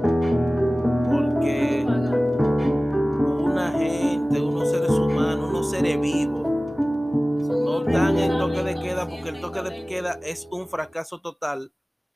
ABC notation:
X:1
M:3/4
L:1/8
Q:1/4=69
K:Em
V:1 name="Felt piano"
(3[E,,B] B,, G (3B,, D E (3D B,, B | (3D,, D, G (3D, D E (3D D, B | (3D,, D, G (3D, D E (3D D, B | [E,,E,DGBg]6 |]